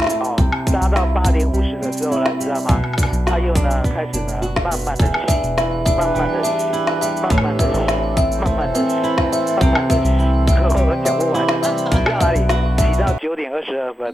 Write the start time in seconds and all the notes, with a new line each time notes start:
Already playing: A2 C4 E4
0.02 snare
0.04 snare
0.07 A3, snare, shaker
0.24 shaker
0.38 C2 C3, kick, shaker
0.52 low woodblock
0.67 C4, kick, shaker
0.81 C2, shaker
0.96 E4, snare, shaker
1.24 C4, kick, shaker
1.40 shaker
1.53 C2 G3, shaker
1.82 C4, shaker
1.92 shaker
1.97 shaker
2.02 shaker
2.11 E4, shaker
2.26 snare
2.40 G3, shaker
2.55 shaker
2.58 shaker
2.60 shaker
2.62 shaker
2.65 shaker
2.67 B1 B2, kick, shaker
2.70 shaker
2.84 low woodblock
2.93 low woodblock
2.98 D4, kick, shaker
3.03 low woodblock
3.12 B1, shaker
3.26 F#4, snare, shaker
3.55 D4, kick, shaker
3.71 shaker
3.84 B3, kick, shaker
4.13 F#1 D4, shaker
4.28 shaker
4.42 F#4, shaker
4.56 kick, snare
4.71 B3, shaker
4.74 shaker
4.79 shaker
4.81 shaker
4.84 shaker
4.86 shaker
4.96 E1 E2 E3, kick, shaker
5.01 shaker
5.05 shaker
5.14 low woodblock
5.28 D4 E5, kick, shaker
5.43 E1, shaker
5.57 E4, snare, shaker
5.85 D4 E5, kick, shaker
5.91 D4
6.01 G4 B4, shaker
6.15 E1 G3, shaker
6.43 D4 E5, shaker
6.59 shaker
6.73 E4, shaker
6.87 snare
7.01 G3 E5, shaker
7.17 shaker
7.30 A1 A2, kick, shaker
7.38 low woodblock
7.59 C4 E5, kick, shaker
7.68 A4
7.74 A1, shaker
7.81 C4
7.88 E4, snare, shaker
8.17 C4 E5, kick, shaker
8.32 C5, shaker
8.46 A3, kick, shaker
8.60 E1
8.75 C4 E5, shaker
8.89 shaker
9.03 E4, shaker
9.18 kick, snare
9.32 A3 E5, shaker
9.47 shaker
9.61 C2 C3, kick, shaker
9.75 low woodblock
9.90 C4 E5, kick, shaker
10.04 C2, shaker
10.19 E4, shaker
10.47 C4 E5, kick, shaker
10.65 G4
10.70 shaker
10.76 C2 G3, shaker
11.05 C4 E5, shaker
11.20 shaker
11.34 E4, shaker
11.49 snare
11.63 G3 E5, shaker
11.78 shaker
11.92 B1 B2 D3, kick, shaker
12.06 low woodblock
12.20 D4 E5, kick, shaker
12.35 B1 B3, shaker
12.41 B4
12.49 F#4, snare, shaker
12.60 F#4
12.78 D4 E5, kick, shaker
12.93 shaker
13.07 B3, kick, shaker